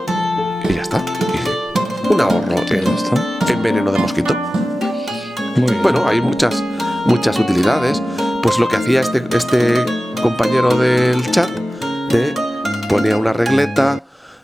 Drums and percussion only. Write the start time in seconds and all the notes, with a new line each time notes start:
0.09 riq
0.64 riq
0.92 riq
1.21 riq
1.75 riq
2.30 riq
2.59 riq
2.87 riq
3.41 riq
3.98 riq
4.54 riq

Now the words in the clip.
y ya está. Y un ahorro en, está. en veneno de mosquito. Muy bien. Bueno, hay muchas, muchas utilidades. Pues lo que hacía este, este compañero del chat de ponía una regleta